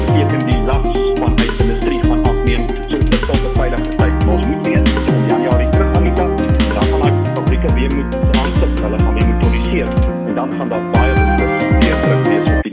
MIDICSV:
0, 0, Header, 1, 7, 480
1, 0, Start_track
1, 0, Key_signature, -3, "minor"
1, 0, Tempo, 434783
1, 565, Time_signature, 4, 2, 24, 8
1, 13942, End_track
2, 0, Start_track
2, 0, Title_t, "Ambient pad"
2, 0, Program_c, 0, 92
2, 12084, Note_on_c, 0, 72, 85
2, 12084, Note_on_c, 0, 79, 78
2, 12085, Note_on_c, 0, 87, 97
2, 13942, Note_off_c, 0, 72, 0
2, 13942, Note_off_c, 0, 79, 0
2, 13942, Note_off_c, 0, 87, 0
2, 13942, End_track
3, 0, Start_track
3, 0, Title_t, "Flute"
3, 0, Program_c, 1, 73
3, 12086, Note_on_c, 1, 79, 113
3, 12537, Note_off_c, 1, 79, 0
3, 12566, Note_on_c, 1, 77, 92
3, 13017, Note_off_c, 1, 77, 0
3, 13046, Note_on_c, 1, 75, 93
3, 13723, Note_off_c, 1, 75, 0
3, 13764, Note_on_c, 1, 74, 80
3, 13942, Note_off_c, 1, 74, 0
3, 13942, End_track
4, 0, Start_track
4, 0, Title_t, "Nylon-string guitar"
4, 0, Program_c, 2, 24
4, 90, Note_on_c, 2, 65, 80
4, 285, Note_off_c, 2, 65, 0
4, 324, Note_on_c, 2, 63, 83
4, 520, Note_off_c, 2, 63, 0
4, 565, Note_on_c, 2, 67, 93
4, 903, Note_off_c, 2, 67, 0
4, 926, Note_on_c, 2, 65, 70
4, 1024, Note_off_c, 2, 65, 0
4, 1046, Note_on_c, 2, 67, 82
4, 1242, Note_off_c, 2, 67, 0
4, 1286, Note_on_c, 2, 63, 87
4, 1482, Note_off_c, 2, 63, 0
4, 1768, Note_on_c, 2, 67, 82
4, 1963, Note_off_c, 2, 67, 0
4, 2006, Note_on_c, 2, 65, 86
4, 2202, Note_off_c, 2, 65, 0
4, 2244, Note_on_c, 2, 63, 86
4, 2441, Note_off_c, 2, 63, 0
4, 2487, Note_on_c, 2, 67, 99
4, 2824, Note_off_c, 2, 67, 0
4, 2847, Note_on_c, 2, 65, 76
4, 2944, Note_off_c, 2, 65, 0
4, 2967, Note_on_c, 2, 67, 79
4, 3162, Note_off_c, 2, 67, 0
4, 3206, Note_on_c, 2, 63, 84
4, 3402, Note_off_c, 2, 63, 0
4, 3686, Note_on_c, 2, 67, 84
4, 3882, Note_off_c, 2, 67, 0
4, 3927, Note_on_c, 2, 65, 84
4, 4123, Note_off_c, 2, 65, 0
4, 4164, Note_on_c, 2, 63, 85
4, 4360, Note_off_c, 2, 63, 0
4, 4407, Note_on_c, 2, 67, 97
4, 4744, Note_off_c, 2, 67, 0
4, 4764, Note_on_c, 2, 65, 68
4, 4863, Note_off_c, 2, 65, 0
4, 4885, Note_on_c, 2, 67, 75
4, 5081, Note_off_c, 2, 67, 0
4, 5128, Note_on_c, 2, 63, 85
4, 5323, Note_off_c, 2, 63, 0
4, 5610, Note_on_c, 2, 67, 85
4, 5804, Note_off_c, 2, 67, 0
4, 5845, Note_on_c, 2, 65, 92
4, 6041, Note_off_c, 2, 65, 0
4, 6083, Note_on_c, 2, 63, 82
4, 6280, Note_off_c, 2, 63, 0
4, 6327, Note_on_c, 2, 67, 94
4, 6664, Note_off_c, 2, 67, 0
4, 6685, Note_on_c, 2, 65, 76
4, 6783, Note_off_c, 2, 65, 0
4, 6808, Note_on_c, 2, 67, 77
4, 7003, Note_off_c, 2, 67, 0
4, 7043, Note_on_c, 2, 63, 86
4, 7240, Note_off_c, 2, 63, 0
4, 7523, Note_on_c, 2, 67, 85
4, 7720, Note_off_c, 2, 67, 0
4, 7762, Note_on_c, 2, 65, 81
4, 7959, Note_off_c, 2, 65, 0
4, 8003, Note_on_c, 2, 63, 82
4, 8200, Note_off_c, 2, 63, 0
4, 12081, Note_on_c, 2, 67, 95
4, 12421, Note_off_c, 2, 67, 0
4, 12445, Note_on_c, 2, 65, 69
4, 12543, Note_off_c, 2, 65, 0
4, 12565, Note_on_c, 2, 67, 83
4, 12761, Note_off_c, 2, 67, 0
4, 12808, Note_on_c, 2, 63, 85
4, 13003, Note_off_c, 2, 63, 0
4, 13283, Note_on_c, 2, 67, 81
4, 13480, Note_off_c, 2, 67, 0
4, 13526, Note_on_c, 2, 65, 90
4, 13722, Note_off_c, 2, 65, 0
4, 13765, Note_on_c, 2, 63, 87
4, 13942, Note_off_c, 2, 63, 0
4, 13942, End_track
5, 0, Start_track
5, 0, Title_t, "Grand piano"
5, 0, Program_c, 3, 0
5, 0, Control_c, 3, 64, 127
5, 0, Note_on_c, 3, 51, 71
5, 0, Note_on_c, 3, 55, 77
5, 0, Note_on_c, 3, 60, 94
5, 0, Note_on_c, 3, 63, 81
5, 0, Note_on_c, 3, 75, 85
5, 87, Note_off_c, 3, 51, 0
5, 87, Note_on_c, 3, 51, 88
5, 325, Note_off_c, 3, 75, 0
5, 325, Note_on_c, 3, 75, 86
5, 565, Note_off_c, 3, 75, 0
5, 566, Note_off_c, 3, 51, 0
5, 566, Note_off_c, 3, 60, 0
5, 569, Note_off_c, 3, 63, 0
5, 582, Control_c, 3, 64, 0
5, 583, Note_off_c, 3, 55, 0
5, 807, Control_c, 3, 64, 127
5, 4403, Note_on_c, 3, 51, 90
5, 4417, Control_c, 3, 64, 0
5, 4589, Control_c, 3, 64, 127
5, 4646, Note_on_c, 3, 55, 81
5, 4871, Note_off_c, 3, 51, 0
5, 4887, Note_on_c, 3, 51, 75
5, 5126, Note_on_c, 3, 60, 93
5, 5351, Note_off_c, 3, 51, 0
5, 5368, Note_on_c, 3, 51, 70
5, 5608, Note_on_c, 3, 63, 80
5, 5829, Note_off_c, 3, 51, 0
5, 5845, Note_off_c, 3, 55, 0
5, 5846, Note_on_c, 3, 51, 83
5, 6084, Note_on_c, 3, 75, 82
5, 6309, Note_off_c, 3, 51, 0
5, 6325, Note_on_c, 3, 51, 89
5, 6326, Note_off_c, 3, 60, 0
5, 6562, Note_on_c, 3, 55, 76
5, 6789, Note_off_c, 3, 51, 0
5, 6806, Note_on_c, 3, 51, 76
5, 6807, Note_off_c, 3, 63, 0
5, 7049, Note_on_c, 3, 60, 96
5, 7268, Note_off_c, 3, 51, 0
5, 7284, Note_on_c, 3, 51, 74
5, 7285, Note_off_c, 3, 75, 0
5, 7524, Note_on_c, 3, 63, 80
5, 7751, Note_off_c, 3, 51, 0
5, 7764, Note_off_c, 3, 55, 0
5, 7767, Note_on_c, 3, 51, 87
5, 8004, Note_on_c, 3, 75, 85
5, 8244, Note_off_c, 3, 75, 0
5, 8245, Note_off_c, 3, 63, 0
5, 8246, Note_off_c, 3, 51, 0
5, 8246, Note_on_c, 3, 53, 85
5, 8247, Note_off_c, 3, 60, 0
5, 8260, Control_c, 3, 64, 0
5, 8468, Control_c, 3, 64, 127
5, 8481, Note_on_c, 3, 58, 68
5, 8714, Note_off_c, 3, 53, 0
5, 8730, Note_on_c, 3, 53, 78
5, 8967, Note_on_c, 3, 60, 93
5, 9189, Note_off_c, 3, 53, 0
5, 9205, Note_on_c, 3, 53, 69
5, 9447, Note_on_c, 3, 62, 85
5, 9667, Note_off_c, 3, 53, 0
5, 9683, Note_off_c, 3, 58, 0
5, 9684, Note_on_c, 3, 53, 83
5, 9924, Note_on_c, 3, 65, 84
5, 10146, Note_off_c, 3, 53, 0
5, 10163, Note_on_c, 3, 53, 91
5, 10166, Note_off_c, 3, 60, 0
5, 10409, Note_on_c, 3, 58, 73
5, 10628, Note_off_c, 3, 53, 0
5, 10644, Note_on_c, 3, 53, 72
5, 10646, Note_off_c, 3, 62, 0
5, 10885, Note_on_c, 3, 60, 92
5, 11110, Note_off_c, 3, 53, 0
5, 11125, Note_off_c, 3, 65, 0
5, 11127, Note_on_c, 3, 53, 71
5, 11363, Note_on_c, 3, 62, 77
5, 11588, Note_off_c, 3, 53, 0
5, 11605, Note_on_c, 3, 53, 79
5, 11607, Note_off_c, 3, 58, 0
5, 11845, Note_on_c, 3, 65, 85
5, 12082, Note_on_c, 3, 51, 91
5, 12084, Note_off_c, 3, 62, 0
5, 12085, Note_off_c, 3, 53, 0
5, 12085, Note_off_c, 3, 60, 0
5, 12085, Note_off_c, 3, 65, 0
5, 12099, Control_c, 3, 64, 0
5, 12298, Control_c, 3, 64, 127
5, 12325, Note_on_c, 3, 55, 81
5, 12547, Note_off_c, 3, 51, 0
5, 12564, Note_on_c, 3, 51, 70
5, 12803, Note_on_c, 3, 60, 97
5, 13030, Note_off_c, 3, 51, 0
5, 13047, Note_on_c, 3, 51, 82
5, 13280, Note_on_c, 3, 63, 83
5, 13512, Note_off_c, 3, 51, 0
5, 13525, Note_off_c, 3, 55, 0
5, 13529, Note_on_c, 3, 51, 92
5, 13762, Note_on_c, 3, 75, 90
5, 13942, Note_off_c, 3, 51, 0
5, 13942, Note_off_c, 3, 60, 0
5, 13942, Note_off_c, 3, 63, 0
5, 13942, Note_off_c, 3, 75, 0
5, 13942, End_track
6, 0, Start_track
6, 0, Title_t, "808-style bass"
6, 0, Program_c, 4, 38
6, 86, Note_on_c, 4, 43, 105
6, 326, Note_on_c, 4, 48, 100
6, 343, Note_off_c, 4, 43, 0
6, 554, Note_off_c, 4, 48, 0
6, 566, Note_on_c, 4, 27, 114
6, 796, Note_off_c, 4, 27, 0
6, 805, Note_on_c, 4, 27, 103
6, 1381, Note_off_c, 4, 27, 0
6, 1405, Note_on_c, 4, 27, 103
6, 1751, Note_off_c, 4, 27, 0
6, 1765, Note_on_c, 4, 27, 104
6, 2226, Note_off_c, 4, 27, 0
6, 2245, Note_on_c, 4, 27, 105
6, 2476, Note_off_c, 4, 27, 0
6, 2485, Note_on_c, 4, 27, 111
6, 2716, Note_off_c, 4, 27, 0
6, 2725, Note_on_c, 4, 27, 105
6, 3301, Note_off_c, 4, 27, 0
6, 3325, Note_on_c, 4, 27, 110
6, 3565, Note_on_c, 4, 39, 97
6, 3582, Note_off_c, 4, 27, 0
6, 3679, Note_off_c, 4, 39, 0
6, 3685, Note_on_c, 4, 27, 104
6, 3916, Note_off_c, 4, 27, 0
6, 3925, Note_on_c, 4, 27, 105
6, 4386, Note_off_c, 4, 27, 0
6, 4405, Note_on_c, 4, 36, 116
6, 4635, Note_off_c, 4, 36, 0
6, 4646, Note_on_c, 4, 36, 103
6, 4991, Note_off_c, 4, 36, 0
6, 5245, Note_on_c, 4, 36, 104
6, 5591, Note_off_c, 4, 36, 0
6, 5605, Note_on_c, 4, 48, 104
6, 5836, Note_off_c, 4, 48, 0
6, 6086, Note_on_c, 4, 36, 104
6, 6316, Note_off_c, 4, 36, 0
6, 6325, Note_on_c, 4, 36, 112
6, 6556, Note_off_c, 4, 36, 0
6, 6565, Note_on_c, 4, 36, 108
6, 7045, Note_on_c, 4, 39, 98
6, 7062, Note_off_c, 4, 36, 0
6, 7159, Note_off_c, 4, 39, 0
6, 7165, Note_on_c, 4, 36, 104
6, 7511, Note_off_c, 4, 36, 0
6, 7525, Note_on_c, 4, 36, 102
6, 7756, Note_off_c, 4, 36, 0
6, 7765, Note_on_c, 4, 43, 105
6, 8005, Note_on_c, 4, 48, 99
6, 8022, Note_off_c, 4, 43, 0
6, 8233, Note_off_c, 4, 48, 0
6, 8245, Note_on_c, 4, 34, 109
6, 8476, Note_off_c, 4, 34, 0
6, 8485, Note_on_c, 4, 34, 104
6, 9061, Note_off_c, 4, 34, 0
6, 9085, Note_on_c, 4, 34, 105
6, 9431, Note_off_c, 4, 34, 0
6, 9445, Note_on_c, 4, 34, 103
6, 9906, Note_off_c, 4, 34, 0
6, 9925, Note_on_c, 4, 34, 108
6, 10155, Note_off_c, 4, 34, 0
6, 10165, Note_on_c, 4, 34, 114
6, 10395, Note_off_c, 4, 34, 0
6, 10405, Note_on_c, 4, 34, 103
6, 10981, Note_off_c, 4, 34, 0
6, 11005, Note_on_c, 4, 34, 105
6, 11125, Note_off_c, 4, 34, 0
6, 12085, Note_on_c, 4, 36, 113
6, 12315, Note_off_c, 4, 36, 0
6, 12324, Note_on_c, 4, 36, 103
6, 12670, Note_off_c, 4, 36, 0
6, 12925, Note_on_c, 4, 36, 102
6, 13271, Note_off_c, 4, 36, 0
6, 13285, Note_on_c, 4, 48, 105
6, 13516, Note_off_c, 4, 48, 0
6, 13765, Note_on_c, 4, 36, 105
6, 13942, Note_off_c, 4, 36, 0
6, 13942, End_track
7, 0, Start_track
7, 0, Title_t, "Drums"
7, 85, Note_on_c, 9, 42, 77
7, 195, Note_off_c, 9, 42, 0
7, 326, Note_on_c, 9, 42, 57
7, 436, Note_off_c, 9, 42, 0
7, 446, Note_on_c, 9, 42, 57
7, 556, Note_off_c, 9, 42, 0
7, 566, Note_on_c, 9, 42, 93
7, 676, Note_off_c, 9, 42, 0
7, 806, Note_on_c, 9, 42, 83
7, 916, Note_off_c, 9, 42, 0
7, 1046, Note_on_c, 9, 42, 71
7, 1156, Note_off_c, 9, 42, 0
7, 1285, Note_on_c, 9, 42, 76
7, 1395, Note_off_c, 9, 42, 0
7, 1524, Note_on_c, 9, 38, 113
7, 1524, Note_on_c, 9, 42, 91
7, 1634, Note_off_c, 9, 42, 0
7, 1635, Note_off_c, 9, 38, 0
7, 1645, Note_on_c, 9, 37, 101
7, 1755, Note_off_c, 9, 37, 0
7, 1764, Note_on_c, 9, 42, 76
7, 1875, Note_off_c, 9, 42, 0
7, 2005, Note_on_c, 9, 42, 82
7, 2115, Note_off_c, 9, 42, 0
7, 2246, Note_on_c, 9, 42, 65
7, 2357, Note_off_c, 9, 42, 0
7, 2486, Note_on_c, 9, 42, 94
7, 2596, Note_off_c, 9, 42, 0
7, 2726, Note_on_c, 9, 46, 83
7, 2836, Note_off_c, 9, 46, 0
7, 2966, Note_on_c, 9, 42, 74
7, 3046, Note_off_c, 9, 42, 0
7, 3046, Note_on_c, 9, 42, 57
7, 3126, Note_off_c, 9, 42, 0
7, 3126, Note_on_c, 9, 42, 43
7, 3206, Note_off_c, 9, 42, 0
7, 3206, Note_on_c, 9, 42, 49
7, 3266, Note_off_c, 9, 42, 0
7, 3266, Note_on_c, 9, 42, 57
7, 3325, Note_off_c, 9, 42, 0
7, 3325, Note_on_c, 9, 42, 72
7, 3385, Note_off_c, 9, 42, 0
7, 3385, Note_on_c, 9, 42, 80
7, 3444, Note_off_c, 9, 42, 0
7, 3444, Note_on_c, 9, 42, 93
7, 3445, Note_on_c, 9, 38, 113
7, 3555, Note_off_c, 9, 38, 0
7, 3555, Note_off_c, 9, 42, 0
7, 3565, Note_on_c, 9, 37, 98
7, 3676, Note_off_c, 9, 37, 0
7, 3685, Note_on_c, 9, 42, 72
7, 3686, Note_on_c, 9, 38, 91
7, 3795, Note_off_c, 9, 42, 0
7, 3797, Note_off_c, 9, 38, 0
7, 3925, Note_on_c, 9, 42, 79
7, 4036, Note_off_c, 9, 42, 0
7, 4166, Note_on_c, 9, 42, 56
7, 4246, Note_off_c, 9, 42, 0
7, 4246, Note_on_c, 9, 42, 57
7, 4326, Note_off_c, 9, 42, 0
7, 4326, Note_on_c, 9, 42, 55
7, 4406, Note_off_c, 9, 42, 0
7, 4406, Note_on_c, 9, 42, 92
7, 4517, Note_off_c, 9, 42, 0
7, 4646, Note_on_c, 9, 42, 85
7, 4756, Note_off_c, 9, 42, 0
7, 4886, Note_on_c, 9, 42, 69
7, 4997, Note_off_c, 9, 42, 0
7, 5125, Note_on_c, 9, 42, 76
7, 5236, Note_off_c, 9, 42, 0
7, 5365, Note_on_c, 9, 38, 113
7, 5365, Note_on_c, 9, 42, 89
7, 5475, Note_off_c, 9, 42, 0
7, 5476, Note_off_c, 9, 38, 0
7, 5485, Note_on_c, 9, 37, 103
7, 5596, Note_off_c, 9, 37, 0
7, 5605, Note_on_c, 9, 42, 74
7, 5715, Note_off_c, 9, 42, 0
7, 5845, Note_on_c, 9, 42, 78
7, 5955, Note_off_c, 9, 42, 0
7, 6086, Note_on_c, 9, 42, 67
7, 6196, Note_off_c, 9, 42, 0
7, 6325, Note_on_c, 9, 42, 89
7, 6435, Note_off_c, 9, 42, 0
7, 6565, Note_on_c, 9, 42, 84
7, 6675, Note_off_c, 9, 42, 0
7, 6805, Note_on_c, 9, 42, 69
7, 6916, Note_off_c, 9, 42, 0
7, 7045, Note_on_c, 9, 42, 79
7, 7105, Note_off_c, 9, 42, 0
7, 7105, Note_on_c, 9, 42, 67
7, 7165, Note_off_c, 9, 42, 0
7, 7165, Note_on_c, 9, 42, 57
7, 7225, Note_off_c, 9, 42, 0
7, 7225, Note_on_c, 9, 42, 46
7, 7284, Note_off_c, 9, 42, 0
7, 7284, Note_on_c, 9, 38, 111
7, 7284, Note_on_c, 9, 42, 89
7, 7394, Note_off_c, 9, 42, 0
7, 7395, Note_off_c, 9, 38, 0
7, 7405, Note_on_c, 9, 37, 100
7, 7515, Note_off_c, 9, 37, 0
7, 7524, Note_on_c, 9, 42, 72
7, 7525, Note_on_c, 9, 38, 90
7, 7635, Note_off_c, 9, 42, 0
7, 7636, Note_off_c, 9, 38, 0
7, 7765, Note_on_c, 9, 42, 79
7, 7875, Note_off_c, 9, 42, 0
7, 8006, Note_on_c, 9, 42, 57
7, 8116, Note_off_c, 9, 42, 0
7, 8126, Note_on_c, 9, 42, 57
7, 8236, Note_off_c, 9, 42, 0
7, 8246, Note_on_c, 9, 42, 91
7, 8356, Note_off_c, 9, 42, 0
7, 8485, Note_on_c, 9, 42, 85
7, 8596, Note_off_c, 9, 42, 0
7, 8726, Note_on_c, 9, 42, 74
7, 8836, Note_off_c, 9, 42, 0
7, 8965, Note_on_c, 9, 42, 78
7, 9076, Note_off_c, 9, 42, 0
7, 9204, Note_on_c, 9, 42, 87
7, 9205, Note_on_c, 9, 38, 111
7, 9315, Note_off_c, 9, 38, 0
7, 9315, Note_off_c, 9, 42, 0
7, 9325, Note_on_c, 9, 37, 98
7, 9435, Note_off_c, 9, 37, 0
7, 9444, Note_on_c, 9, 42, 72
7, 9555, Note_off_c, 9, 42, 0
7, 9685, Note_on_c, 9, 42, 77
7, 9795, Note_off_c, 9, 42, 0
7, 9926, Note_on_c, 9, 42, 68
7, 10037, Note_off_c, 9, 42, 0
7, 10166, Note_on_c, 9, 42, 92
7, 10276, Note_off_c, 9, 42, 0
7, 10405, Note_on_c, 9, 46, 82
7, 10516, Note_off_c, 9, 46, 0
7, 10646, Note_on_c, 9, 42, 70
7, 10726, Note_off_c, 9, 42, 0
7, 10726, Note_on_c, 9, 42, 58
7, 10805, Note_off_c, 9, 42, 0
7, 10805, Note_on_c, 9, 42, 42
7, 10886, Note_off_c, 9, 42, 0
7, 10886, Note_on_c, 9, 42, 46
7, 10945, Note_off_c, 9, 42, 0
7, 10945, Note_on_c, 9, 42, 59
7, 11005, Note_off_c, 9, 42, 0
7, 11005, Note_on_c, 9, 42, 68
7, 11065, Note_off_c, 9, 42, 0
7, 11065, Note_on_c, 9, 42, 83
7, 11175, Note_off_c, 9, 42, 0
7, 12085, Note_on_c, 9, 42, 93
7, 12196, Note_off_c, 9, 42, 0
7, 12325, Note_on_c, 9, 42, 84
7, 12436, Note_off_c, 9, 42, 0
7, 12566, Note_on_c, 9, 42, 72
7, 12676, Note_off_c, 9, 42, 0
7, 12805, Note_on_c, 9, 42, 77
7, 12915, Note_off_c, 9, 42, 0
7, 13044, Note_on_c, 9, 42, 93
7, 13045, Note_on_c, 9, 38, 112
7, 13155, Note_off_c, 9, 38, 0
7, 13155, Note_off_c, 9, 42, 0
7, 13165, Note_on_c, 9, 37, 97
7, 13276, Note_off_c, 9, 37, 0
7, 13284, Note_on_c, 9, 42, 74
7, 13395, Note_off_c, 9, 42, 0
7, 13524, Note_on_c, 9, 42, 84
7, 13634, Note_off_c, 9, 42, 0
7, 13766, Note_on_c, 9, 42, 69
7, 13876, Note_off_c, 9, 42, 0
7, 13942, End_track
0, 0, End_of_file